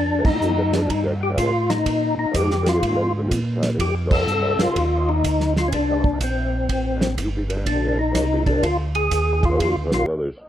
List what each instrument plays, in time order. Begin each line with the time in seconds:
Already playing: tonewheel organ F2 D4
0.25 tonewheel organ F2 D#4, kick, crash
0.40 tonewheel organ F#2, hi-hat pedal
0.73 tonewheel organ D4, snare, ride
0.89 tonewheel organ G2 D#4, kick, ride
1.23 tonewheel organ G4
1.38 tonewheel organ A2 F4, kick, hi-hat pedal, ride
1.70 tonewheel organ D#4, snare, ride
1.86 tonewheel organ A#2, kick, ride
2.17 tonewheel organ A#2 D#4
2.34 tonewheel organ F2 G4, kick, hi-hat pedal, ride
2.51 snare
2.66 tonewheel organ F4, snare, ride
2.82 tonewheel organ G#2, kick, ride
3.31 tonewheel organ A#2, kick, hi-hat pedal, ride
3.63 snare, ride
3.79 tonewheel organ F2 G4, kick, ride
4.11 tonewheel organ A4, kick, crash
4.27 tonewheel organ G2, hi-hat pedal
4.59 tonewheel organ G2 F4, snare, ride
4.75 tonewheel organ D#2, kick, ride
5.09 tonewheel organ D#4
5.24 tonewheel organ D2, kick, hi-hat pedal, ride
5.40 snare
5.56 tonewheel organ F4, snare
5.68 tonewheel organ C2 C#4
5.72 tonewheel organ D4, kick, ride
6.04 kick
6.20 tonewheel organ A#1 C4, kick, hi-hat pedal, ride
6.69 tonewheel organ A1, kick, ride
7.01 snare
7.17 tonewheel organ G1, kick, hi-hat pedal, ride
7.50 ride
7.66 tonewheel organ A#1 D4, kick, ride
7.89 tonewheel organ D4
7.99 tonewheel organ D#4
8.14 tonewheel organ C2, kick, snare, hi-hat pedal, ride
8.46 tonewheel organ D4, kick, ride
8.63 tonewheel organ D2 F4, kick, ride
8.95 tonewheel organ G#4, ride
9.11 tonewheel organ D#2, kick, hi-hat pedal, ride
9.43 tonewheel organ F4, kick, ride
9.60 tonewheel organ F2 F4, kick, ride
9.76 tonewheel organ D2
9.92 tonewheel organ B1 F4, snare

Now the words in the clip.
Then you can get word to Jack Tanner. Tell him to bring his men to the new siding at dawn tomorrow morning. Ah, me tell him that. Uh, you be there? Yes, I'll be there. And so will several others.